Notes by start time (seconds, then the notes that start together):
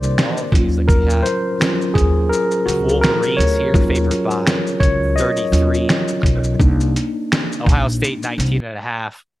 Already playing: C2 D#3 A#3 D4 C5 D5
0.03 shaker
0.18 finger snap, snare, shaker
0.37 shaker
0.52 D#2 F#3 C#4 F4, kick, closed hi-hat, shaker
0.88 A#4, kick, shaker
1.10 shaker
1.23 C5, closed hi-hat, shaker
1.60 F#3 C#4 F4, finger snap, snare, shaker
1.81 shaker
1.94 D#2 G#4, kick
1.98 closed hi-hat, shaker
2.29 A#4, shaker
2.51 shaker
2.66 C#2 F#4, closed hi-hat, shaker
2.89 shaker
3.01 A#4, finger snap, snare, shaker
3.23 shaker
3.37 D2 C#5, closed hi-hat, shaker
3.72 D#2 F#3 C#4 F4, kick, shaker
3.95 shaker
4.11 closed hi-hat, shaker
4.31 shaker
4.47 finger snap, snare, shaker
4.67 shaker
4.80 C#2 C#5, kick, closed hi-hat, shaker
5.16 D#5, shaker
5.37 shaker
5.52 D#2 F#3 C#4 F4, closed hi-hat, shaker
5.74 shaker
5.89 finger snap, snare, shaker
6.08 shaker
6.23 B1, kick, closed hi-hat, shaker
6.44 shaker
6.59 C2 A#3 D4 D#4, kick, shaker
6.80 shaker
6.96 closed hi-hat, shaker
7.32 finger snap, snare, shaker
7.52 shaker
7.66 A#1, kick, closed hi-hat, shaker
8.04 shaker
8.23 shaker
8.38 C2, closed hi-hat, shaker